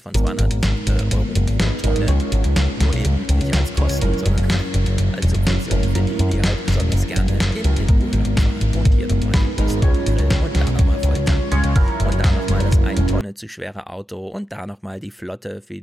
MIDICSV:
0, 0, Header, 1, 4, 480
1, 0, Start_track
1, 0, Key_signature, 5, "minor"
1, 0, Tempo, 483871
1, 145, Time_signature, 4, 2, 24, 8
1, 13102, End_track
2, 0, Start_track
2, 0, Title_t, "Analog polysynth"
2, 0, Program_c, 0, 90
2, 143, Note_on_c, 0, 59, 78
2, 143, Note_on_c, 0, 63, 77
2, 143, Note_on_c, 0, 70, 91
2, 144, Note_on_c, 0, 56, 84
2, 1555, Note_off_c, 0, 56, 0
2, 1555, Note_off_c, 0, 59, 0
2, 1555, Note_off_c, 0, 63, 0
2, 1555, Note_off_c, 0, 70, 0
2, 1583, Note_on_c, 0, 56, 79
2, 1584, Note_on_c, 0, 59, 72
2, 1584, Note_on_c, 0, 63, 71
2, 1584, Note_on_c, 0, 71, 86
2, 1740, Note_off_c, 0, 56, 0
2, 1740, Note_off_c, 0, 59, 0
2, 1740, Note_off_c, 0, 63, 0
2, 1740, Note_off_c, 0, 71, 0
2, 1823, Note_on_c, 0, 56, 90
2, 1823, Note_on_c, 0, 59, 86
2, 1823, Note_on_c, 0, 63, 85
2, 1823, Note_on_c, 0, 70, 101
2, 2035, Note_off_c, 0, 56, 0
2, 2035, Note_off_c, 0, 59, 0
2, 2035, Note_off_c, 0, 63, 0
2, 2035, Note_off_c, 0, 70, 0
2, 2064, Note_on_c, 0, 56, 84
2, 2064, Note_on_c, 0, 61, 77
2, 2064, Note_on_c, 0, 73, 91
2, 2065, Note_on_c, 0, 65, 74
2, 3715, Note_off_c, 0, 56, 0
2, 3715, Note_off_c, 0, 61, 0
2, 3715, Note_off_c, 0, 73, 0
2, 3716, Note_off_c, 0, 65, 0
2, 3745, Note_on_c, 0, 61, 82
2, 3745, Note_on_c, 0, 65, 78
2, 3745, Note_on_c, 0, 73, 95
2, 3746, Note_on_c, 0, 56, 87
2, 3956, Note_off_c, 0, 56, 0
2, 3956, Note_off_c, 0, 61, 0
2, 3956, Note_off_c, 0, 65, 0
2, 3956, Note_off_c, 0, 73, 0
2, 3985, Note_on_c, 0, 54, 84
2, 3985, Note_on_c, 0, 61, 76
2, 3985, Note_on_c, 0, 64, 76
2, 3985, Note_on_c, 0, 70, 93
2, 5396, Note_off_c, 0, 54, 0
2, 5396, Note_off_c, 0, 61, 0
2, 5396, Note_off_c, 0, 64, 0
2, 5396, Note_off_c, 0, 70, 0
2, 5424, Note_on_c, 0, 54, 78
2, 5424, Note_on_c, 0, 61, 71
2, 5424, Note_on_c, 0, 64, 71
2, 5424, Note_on_c, 0, 73, 86
2, 5580, Note_off_c, 0, 54, 0
2, 5580, Note_off_c, 0, 61, 0
2, 5580, Note_off_c, 0, 64, 0
2, 5580, Note_off_c, 0, 73, 0
2, 5666, Note_on_c, 0, 54, 92
2, 5666, Note_on_c, 0, 61, 82
2, 5666, Note_on_c, 0, 64, 85
2, 5666, Note_on_c, 0, 70, 102
2, 5876, Note_off_c, 0, 54, 0
2, 5876, Note_off_c, 0, 64, 0
2, 5876, Note_off_c, 0, 70, 0
2, 5877, Note_off_c, 0, 61, 0
2, 5905, Note_on_c, 0, 54, 81
2, 5905, Note_on_c, 0, 61, 76
2, 5905, Note_on_c, 0, 64, 75
2, 5905, Note_on_c, 0, 70, 91
2, 7556, Note_off_c, 0, 54, 0
2, 7556, Note_off_c, 0, 61, 0
2, 7556, Note_off_c, 0, 64, 0
2, 7556, Note_off_c, 0, 70, 0
2, 7585, Note_on_c, 0, 54, 87
2, 7585, Note_on_c, 0, 61, 83
2, 7585, Note_on_c, 0, 64, 83
2, 7585, Note_on_c, 0, 70, 96
2, 7796, Note_off_c, 0, 54, 0
2, 7796, Note_off_c, 0, 61, 0
2, 7796, Note_off_c, 0, 64, 0
2, 7796, Note_off_c, 0, 70, 0
2, 7825, Note_on_c, 0, 70, 92
2, 7826, Note_on_c, 0, 56, 82
2, 7826, Note_on_c, 0, 59, 76
2, 7826, Note_on_c, 0, 63, 77
2, 9236, Note_off_c, 0, 56, 0
2, 9236, Note_off_c, 0, 59, 0
2, 9236, Note_off_c, 0, 63, 0
2, 9236, Note_off_c, 0, 70, 0
2, 9265, Note_on_c, 0, 59, 72
2, 9265, Note_on_c, 0, 71, 88
2, 9266, Note_on_c, 0, 56, 78
2, 9266, Note_on_c, 0, 63, 72
2, 9421, Note_off_c, 0, 56, 0
2, 9421, Note_off_c, 0, 59, 0
2, 9421, Note_off_c, 0, 63, 0
2, 9421, Note_off_c, 0, 71, 0
2, 9506, Note_on_c, 0, 56, 94
2, 9506, Note_on_c, 0, 59, 83
2, 9506, Note_on_c, 0, 63, 85
2, 9506, Note_on_c, 0, 70, 100
2, 9716, Note_off_c, 0, 56, 0
2, 9716, Note_off_c, 0, 59, 0
2, 9716, Note_off_c, 0, 70, 0
2, 9717, Note_off_c, 0, 63, 0
2, 9745, Note_on_c, 0, 61, 73
2, 9745, Note_on_c, 0, 65, 72
2, 9745, Note_on_c, 0, 73, 91
2, 9746, Note_on_c, 0, 56, 82
2, 11396, Note_off_c, 0, 56, 0
2, 11396, Note_off_c, 0, 61, 0
2, 11396, Note_off_c, 0, 65, 0
2, 11396, Note_off_c, 0, 73, 0
2, 11424, Note_on_c, 0, 56, 88
2, 11424, Note_on_c, 0, 61, 82
2, 11424, Note_on_c, 0, 65, 80
2, 11424, Note_on_c, 0, 73, 98
2, 11635, Note_off_c, 0, 56, 0
2, 11635, Note_off_c, 0, 73, 0
2, 11636, Note_off_c, 0, 61, 0
2, 11636, Note_off_c, 0, 65, 0
2, 11665, Note_on_c, 0, 54, 85
2, 11665, Note_on_c, 0, 61, 78
2, 11665, Note_on_c, 0, 64, 76
2, 11665, Note_on_c, 0, 70, 92
2, 13076, Note_off_c, 0, 54, 0
2, 13076, Note_off_c, 0, 61, 0
2, 13076, Note_off_c, 0, 64, 0
2, 13076, Note_off_c, 0, 70, 0
2, 13102, End_track
3, 0, Start_track
3, 0, Title_t, "Picked electric bass"
3, 0, Program_c, 1, 34
3, 144, Note_on_c, 1, 32, 90
3, 239, Note_off_c, 1, 32, 0
3, 384, Note_on_c, 1, 32, 88
3, 479, Note_off_c, 1, 32, 0
3, 504, Note_on_c, 1, 32, 73
3, 599, Note_off_c, 1, 32, 0
3, 624, Note_on_c, 1, 32, 92
3, 719, Note_off_c, 1, 32, 0
3, 863, Note_on_c, 1, 32, 84
3, 959, Note_off_c, 1, 32, 0
3, 983, Note_on_c, 1, 32, 75
3, 1079, Note_off_c, 1, 32, 0
3, 1104, Note_on_c, 1, 32, 91
3, 1200, Note_off_c, 1, 32, 0
3, 1343, Note_on_c, 1, 30, 89
3, 1439, Note_off_c, 1, 30, 0
3, 1462, Note_on_c, 1, 32, 73
3, 1558, Note_off_c, 1, 32, 0
3, 1582, Note_on_c, 1, 32, 95
3, 1679, Note_off_c, 1, 32, 0
3, 1824, Note_on_c, 1, 32, 93
3, 1919, Note_off_c, 1, 32, 0
3, 1944, Note_on_c, 1, 32, 75
3, 2039, Note_off_c, 1, 32, 0
3, 2062, Note_on_c, 1, 37, 94
3, 2158, Note_off_c, 1, 37, 0
3, 2302, Note_on_c, 1, 32, 90
3, 2399, Note_off_c, 1, 32, 0
3, 2423, Note_on_c, 1, 37, 76
3, 2519, Note_off_c, 1, 37, 0
3, 2543, Note_on_c, 1, 37, 93
3, 2639, Note_off_c, 1, 37, 0
3, 2783, Note_on_c, 1, 37, 86
3, 2879, Note_off_c, 1, 37, 0
3, 2902, Note_on_c, 1, 35, 75
3, 2999, Note_off_c, 1, 35, 0
3, 3023, Note_on_c, 1, 37, 92
3, 3119, Note_off_c, 1, 37, 0
3, 3264, Note_on_c, 1, 37, 87
3, 3360, Note_off_c, 1, 37, 0
3, 3385, Note_on_c, 1, 37, 76
3, 3480, Note_off_c, 1, 37, 0
3, 3505, Note_on_c, 1, 37, 94
3, 3600, Note_off_c, 1, 37, 0
3, 3744, Note_on_c, 1, 37, 89
3, 3840, Note_off_c, 1, 37, 0
3, 3863, Note_on_c, 1, 37, 73
3, 3959, Note_off_c, 1, 37, 0
3, 3984, Note_on_c, 1, 30, 93
3, 4080, Note_off_c, 1, 30, 0
3, 4224, Note_on_c, 1, 30, 88
3, 4320, Note_off_c, 1, 30, 0
3, 4345, Note_on_c, 1, 30, 79
3, 4440, Note_off_c, 1, 30, 0
3, 4464, Note_on_c, 1, 30, 97
3, 4559, Note_off_c, 1, 30, 0
3, 4704, Note_on_c, 1, 30, 85
3, 4799, Note_off_c, 1, 30, 0
3, 4824, Note_on_c, 1, 30, 76
3, 4920, Note_off_c, 1, 30, 0
3, 4945, Note_on_c, 1, 30, 93
3, 5040, Note_off_c, 1, 30, 0
3, 5186, Note_on_c, 1, 28, 88
3, 5280, Note_off_c, 1, 28, 0
3, 5305, Note_on_c, 1, 30, 73
3, 5400, Note_off_c, 1, 30, 0
3, 5427, Note_on_c, 1, 30, 96
3, 5521, Note_off_c, 1, 30, 0
3, 5666, Note_on_c, 1, 30, 90
3, 5760, Note_off_c, 1, 30, 0
3, 5785, Note_on_c, 1, 30, 75
3, 5880, Note_off_c, 1, 30, 0
3, 5905, Note_on_c, 1, 30, 93
3, 6000, Note_off_c, 1, 30, 0
3, 6145, Note_on_c, 1, 42, 90
3, 6240, Note_off_c, 1, 42, 0
3, 6265, Note_on_c, 1, 30, 77
3, 6360, Note_off_c, 1, 30, 0
3, 6385, Note_on_c, 1, 30, 98
3, 6480, Note_off_c, 1, 30, 0
3, 6625, Note_on_c, 1, 30, 84
3, 6720, Note_off_c, 1, 30, 0
3, 6745, Note_on_c, 1, 28, 77
3, 6840, Note_off_c, 1, 28, 0
3, 6866, Note_on_c, 1, 30, 96
3, 6960, Note_off_c, 1, 30, 0
3, 7105, Note_on_c, 1, 30, 88
3, 7200, Note_off_c, 1, 30, 0
3, 7224, Note_on_c, 1, 30, 76
3, 7319, Note_off_c, 1, 30, 0
3, 7345, Note_on_c, 1, 30, 96
3, 7440, Note_off_c, 1, 30, 0
3, 7585, Note_on_c, 1, 37, 90
3, 7680, Note_off_c, 1, 37, 0
3, 7705, Note_on_c, 1, 30, 75
3, 7800, Note_off_c, 1, 30, 0
3, 7824, Note_on_c, 1, 32, 94
3, 7920, Note_off_c, 1, 32, 0
3, 8064, Note_on_c, 1, 32, 89
3, 8160, Note_off_c, 1, 32, 0
3, 8183, Note_on_c, 1, 32, 77
3, 8279, Note_off_c, 1, 32, 0
3, 8304, Note_on_c, 1, 32, 96
3, 8400, Note_off_c, 1, 32, 0
3, 8544, Note_on_c, 1, 32, 87
3, 8639, Note_off_c, 1, 32, 0
3, 8663, Note_on_c, 1, 32, 74
3, 8759, Note_off_c, 1, 32, 0
3, 8784, Note_on_c, 1, 32, 93
3, 8880, Note_off_c, 1, 32, 0
3, 9025, Note_on_c, 1, 30, 86
3, 9120, Note_off_c, 1, 30, 0
3, 9144, Note_on_c, 1, 32, 78
3, 9240, Note_off_c, 1, 32, 0
3, 9265, Note_on_c, 1, 32, 97
3, 9360, Note_off_c, 1, 32, 0
3, 9504, Note_on_c, 1, 32, 90
3, 9600, Note_off_c, 1, 32, 0
3, 9624, Note_on_c, 1, 32, 77
3, 9719, Note_off_c, 1, 32, 0
3, 9744, Note_on_c, 1, 37, 96
3, 9840, Note_off_c, 1, 37, 0
3, 9985, Note_on_c, 1, 32, 90
3, 10080, Note_off_c, 1, 32, 0
3, 10105, Note_on_c, 1, 37, 79
3, 10200, Note_off_c, 1, 37, 0
3, 10224, Note_on_c, 1, 37, 97
3, 10320, Note_off_c, 1, 37, 0
3, 10466, Note_on_c, 1, 37, 88
3, 10561, Note_off_c, 1, 37, 0
3, 10586, Note_on_c, 1, 35, 78
3, 10681, Note_off_c, 1, 35, 0
3, 10705, Note_on_c, 1, 37, 93
3, 10800, Note_off_c, 1, 37, 0
3, 10945, Note_on_c, 1, 37, 89
3, 11040, Note_off_c, 1, 37, 0
3, 11064, Note_on_c, 1, 37, 75
3, 11160, Note_off_c, 1, 37, 0
3, 11184, Note_on_c, 1, 37, 98
3, 11280, Note_off_c, 1, 37, 0
3, 11425, Note_on_c, 1, 37, 92
3, 11520, Note_off_c, 1, 37, 0
3, 11546, Note_on_c, 1, 37, 77
3, 11640, Note_off_c, 1, 37, 0
3, 11665, Note_on_c, 1, 30, 98
3, 11760, Note_off_c, 1, 30, 0
3, 11904, Note_on_c, 1, 30, 90
3, 11999, Note_off_c, 1, 30, 0
3, 12025, Note_on_c, 1, 30, 80
3, 12120, Note_off_c, 1, 30, 0
3, 12144, Note_on_c, 1, 30, 97
3, 12239, Note_off_c, 1, 30, 0
3, 12385, Note_on_c, 1, 30, 86
3, 12480, Note_off_c, 1, 30, 0
3, 12505, Note_on_c, 1, 30, 79
3, 12600, Note_off_c, 1, 30, 0
3, 12624, Note_on_c, 1, 30, 97
3, 12720, Note_off_c, 1, 30, 0
3, 12866, Note_on_c, 1, 28, 92
3, 12960, Note_off_c, 1, 28, 0
3, 12986, Note_on_c, 1, 30, 76
3, 13080, Note_off_c, 1, 30, 0
3, 13102, End_track
4, 0, Start_track
4, 0, Title_t, "Drums"
4, 143, Note_on_c, 9, 42, 80
4, 242, Note_off_c, 9, 42, 0
4, 265, Note_on_c, 9, 42, 35
4, 364, Note_off_c, 9, 42, 0
4, 384, Note_on_c, 9, 42, 75
4, 483, Note_off_c, 9, 42, 0
4, 503, Note_on_c, 9, 42, 51
4, 603, Note_off_c, 9, 42, 0
4, 622, Note_on_c, 9, 38, 109
4, 622, Note_on_c, 9, 42, 76
4, 721, Note_off_c, 9, 38, 0
4, 721, Note_off_c, 9, 42, 0
4, 861, Note_on_c, 9, 42, 78
4, 961, Note_off_c, 9, 42, 0
4, 982, Note_on_c, 9, 42, 52
4, 1081, Note_off_c, 9, 42, 0
4, 1103, Note_on_c, 9, 42, 80
4, 1202, Note_off_c, 9, 42, 0
4, 1343, Note_on_c, 9, 42, 77
4, 1443, Note_off_c, 9, 42, 0
4, 1463, Note_on_c, 9, 42, 51
4, 1562, Note_off_c, 9, 42, 0
4, 1583, Note_on_c, 9, 38, 112
4, 1583, Note_on_c, 9, 42, 75
4, 1682, Note_off_c, 9, 38, 0
4, 1682, Note_off_c, 9, 42, 0
4, 1823, Note_on_c, 9, 42, 78
4, 1922, Note_off_c, 9, 42, 0
4, 1943, Note_on_c, 9, 42, 51
4, 2043, Note_off_c, 9, 42, 0
4, 2063, Note_on_c, 9, 42, 77
4, 2162, Note_off_c, 9, 42, 0
4, 2182, Note_on_c, 9, 42, 35
4, 2281, Note_off_c, 9, 42, 0
4, 2302, Note_on_c, 9, 42, 75
4, 2401, Note_off_c, 9, 42, 0
4, 2422, Note_on_c, 9, 42, 50
4, 2521, Note_off_c, 9, 42, 0
4, 2541, Note_on_c, 9, 38, 113
4, 2541, Note_on_c, 9, 42, 76
4, 2641, Note_off_c, 9, 38, 0
4, 2641, Note_off_c, 9, 42, 0
4, 2782, Note_on_c, 9, 38, 59
4, 2782, Note_on_c, 9, 42, 77
4, 2881, Note_off_c, 9, 38, 0
4, 2881, Note_off_c, 9, 42, 0
4, 2903, Note_on_c, 9, 42, 49
4, 3002, Note_off_c, 9, 42, 0
4, 3023, Note_on_c, 9, 42, 77
4, 3122, Note_off_c, 9, 42, 0
4, 3263, Note_on_c, 9, 42, 74
4, 3362, Note_off_c, 9, 42, 0
4, 3382, Note_on_c, 9, 42, 50
4, 3481, Note_off_c, 9, 42, 0
4, 3502, Note_on_c, 9, 38, 111
4, 3502, Note_on_c, 9, 42, 75
4, 3602, Note_off_c, 9, 38, 0
4, 3602, Note_off_c, 9, 42, 0
4, 3742, Note_on_c, 9, 42, 73
4, 3841, Note_off_c, 9, 42, 0
4, 3863, Note_on_c, 9, 42, 50
4, 3962, Note_off_c, 9, 42, 0
4, 3983, Note_on_c, 9, 42, 75
4, 4082, Note_off_c, 9, 42, 0
4, 4103, Note_on_c, 9, 42, 34
4, 4202, Note_off_c, 9, 42, 0
4, 4222, Note_on_c, 9, 42, 72
4, 4321, Note_off_c, 9, 42, 0
4, 4342, Note_on_c, 9, 42, 48
4, 4441, Note_off_c, 9, 42, 0
4, 4462, Note_on_c, 9, 38, 116
4, 4462, Note_on_c, 9, 42, 71
4, 4561, Note_off_c, 9, 38, 0
4, 4561, Note_off_c, 9, 42, 0
4, 4702, Note_on_c, 9, 42, 74
4, 4802, Note_off_c, 9, 42, 0
4, 4823, Note_on_c, 9, 42, 47
4, 4922, Note_off_c, 9, 42, 0
4, 4943, Note_on_c, 9, 42, 75
4, 5042, Note_off_c, 9, 42, 0
4, 5182, Note_on_c, 9, 42, 72
4, 5281, Note_off_c, 9, 42, 0
4, 5302, Note_on_c, 9, 42, 47
4, 5402, Note_off_c, 9, 42, 0
4, 5423, Note_on_c, 9, 38, 119
4, 5423, Note_on_c, 9, 42, 72
4, 5522, Note_off_c, 9, 38, 0
4, 5522, Note_off_c, 9, 42, 0
4, 5664, Note_on_c, 9, 42, 73
4, 5763, Note_off_c, 9, 42, 0
4, 5785, Note_on_c, 9, 42, 48
4, 5884, Note_off_c, 9, 42, 0
4, 5904, Note_on_c, 9, 42, 73
4, 6003, Note_off_c, 9, 42, 0
4, 6024, Note_on_c, 9, 42, 34
4, 6123, Note_off_c, 9, 42, 0
4, 6144, Note_on_c, 9, 42, 71
4, 6243, Note_off_c, 9, 42, 0
4, 6264, Note_on_c, 9, 42, 49
4, 6363, Note_off_c, 9, 42, 0
4, 6384, Note_on_c, 9, 38, 115
4, 6384, Note_on_c, 9, 42, 70
4, 6483, Note_off_c, 9, 38, 0
4, 6483, Note_off_c, 9, 42, 0
4, 6625, Note_on_c, 9, 38, 59
4, 6625, Note_on_c, 9, 42, 72
4, 6724, Note_off_c, 9, 38, 0
4, 6724, Note_off_c, 9, 42, 0
4, 6744, Note_on_c, 9, 42, 46
4, 6844, Note_off_c, 9, 42, 0
4, 6863, Note_on_c, 9, 42, 72
4, 6962, Note_off_c, 9, 42, 0
4, 7104, Note_on_c, 9, 42, 71
4, 7204, Note_off_c, 9, 42, 0
4, 7223, Note_on_c, 9, 42, 47
4, 7323, Note_off_c, 9, 42, 0
4, 7343, Note_on_c, 9, 38, 116
4, 7343, Note_on_c, 9, 42, 70
4, 7443, Note_off_c, 9, 38, 0
4, 7443, Note_off_c, 9, 42, 0
4, 7463, Note_on_c, 9, 42, 35
4, 7562, Note_off_c, 9, 42, 0
4, 7582, Note_on_c, 9, 42, 70
4, 7682, Note_off_c, 9, 42, 0
4, 7702, Note_on_c, 9, 42, 49
4, 7802, Note_off_c, 9, 42, 0
4, 7822, Note_on_c, 9, 42, 74
4, 7824, Note_on_c, 9, 36, 112
4, 7921, Note_off_c, 9, 42, 0
4, 7924, Note_off_c, 9, 36, 0
4, 7943, Note_on_c, 9, 42, 33
4, 8042, Note_off_c, 9, 42, 0
4, 8063, Note_on_c, 9, 42, 72
4, 8162, Note_off_c, 9, 42, 0
4, 8184, Note_on_c, 9, 42, 47
4, 8283, Note_off_c, 9, 42, 0
4, 8303, Note_on_c, 9, 38, 115
4, 8303, Note_on_c, 9, 42, 70
4, 8304, Note_on_c, 9, 36, 97
4, 8403, Note_off_c, 9, 36, 0
4, 8403, Note_off_c, 9, 38, 0
4, 8403, Note_off_c, 9, 42, 0
4, 8543, Note_on_c, 9, 42, 72
4, 8643, Note_off_c, 9, 42, 0
4, 8662, Note_on_c, 9, 42, 48
4, 8761, Note_off_c, 9, 42, 0
4, 8783, Note_on_c, 9, 42, 73
4, 8784, Note_on_c, 9, 36, 120
4, 8882, Note_off_c, 9, 42, 0
4, 8883, Note_off_c, 9, 36, 0
4, 9022, Note_on_c, 9, 42, 70
4, 9121, Note_off_c, 9, 42, 0
4, 9143, Note_on_c, 9, 42, 47
4, 9242, Note_off_c, 9, 42, 0
4, 9262, Note_on_c, 9, 38, 114
4, 9262, Note_on_c, 9, 42, 72
4, 9264, Note_on_c, 9, 36, 98
4, 9361, Note_off_c, 9, 38, 0
4, 9361, Note_off_c, 9, 42, 0
4, 9364, Note_off_c, 9, 36, 0
4, 9503, Note_on_c, 9, 42, 70
4, 9603, Note_off_c, 9, 42, 0
4, 9623, Note_on_c, 9, 42, 50
4, 9722, Note_off_c, 9, 42, 0
4, 9744, Note_on_c, 9, 36, 112
4, 9744, Note_on_c, 9, 42, 76
4, 9844, Note_off_c, 9, 36, 0
4, 9844, Note_off_c, 9, 42, 0
4, 9865, Note_on_c, 9, 42, 35
4, 9964, Note_off_c, 9, 42, 0
4, 9984, Note_on_c, 9, 42, 73
4, 10083, Note_off_c, 9, 42, 0
4, 10103, Note_on_c, 9, 42, 48
4, 10202, Note_off_c, 9, 42, 0
4, 10222, Note_on_c, 9, 38, 108
4, 10222, Note_on_c, 9, 42, 74
4, 10225, Note_on_c, 9, 36, 96
4, 10322, Note_off_c, 9, 38, 0
4, 10322, Note_off_c, 9, 42, 0
4, 10324, Note_off_c, 9, 36, 0
4, 10463, Note_on_c, 9, 38, 57
4, 10463, Note_on_c, 9, 42, 76
4, 10563, Note_off_c, 9, 38, 0
4, 10563, Note_off_c, 9, 42, 0
4, 10583, Note_on_c, 9, 42, 50
4, 10682, Note_off_c, 9, 42, 0
4, 10702, Note_on_c, 9, 42, 78
4, 10705, Note_on_c, 9, 36, 114
4, 10801, Note_off_c, 9, 42, 0
4, 10804, Note_off_c, 9, 36, 0
4, 10943, Note_on_c, 9, 42, 77
4, 11042, Note_off_c, 9, 42, 0
4, 11064, Note_on_c, 9, 42, 50
4, 11163, Note_off_c, 9, 42, 0
4, 11183, Note_on_c, 9, 38, 107
4, 11183, Note_on_c, 9, 42, 74
4, 11185, Note_on_c, 9, 36, 99
4, 11282, Note_off_c, 9, 38, 0
4, 11282, Note_off_c, 9, 42, 0
4, 11284, Note_off_c, 9, 36, 0
4, 11424, Note_on_c, 9, 42, 75
4, 11523, Note_off_c, 9, 42, 0
4, 11544, Note_on_c, 9, 42, 51
4, 11643, Note_off_c, 9, 42, 0
4, 11663, Note_on_c, 9, 42, 79
4, 11664, Note_on_c, 9, 36, 108
4, 11762, Note_off_c, 9, 42, 0
4, 11763, Note_off_c, 9, 36, 0
4, 11783, Note_on_c, 9, 42, 36
4, 11882, Note_off_c, 9, 42, 0
4, 11903, Note_on_c, 9, 42, 74
4, 12002, Note_off_c, 9, 42, 0
4, 12023, Note_on_c, 9, 42, 51
4, 12122, Note_off_c, 9, 42, 0
4, 12143, Note_on_c, 9, 38, 107
4, 12143, Note_on_c, 9, 42, 78
4, 12144, Note_on_c, 9, 36, 97
4, 12242, Note_off_c, 9, 38, 0
4, 12242, Note_off_c, 9, 42, 0
4, 12243, Note_off_c, 9, 36, 0
4, 12383, Note_on_c, 9, 42, 78
4, 12482, Note_off_c, 9, 42, 0
4, 12502, Note_on_c, 9, 42, 52
4, 12602, Note_off_c, 9, 42, 0
4, 12622, Note_on_c, 9, 42, 82
4, 12624, Note_on_c, 9, 36, 113
4, 12722, Note_off_c, 9, 42, 0
4, 12723, Note_off_c, 9, 36, 0
4, 12862, Note_on_c, 9, 42, 79
4, 12961, Note_off_c, 9, 42, 0
4, 12982, Note_on_c, 9, 42, 52
4, 13081, Note_off_c, 9, 42, 0
4, 13102, End_track
0, 0, End_of_file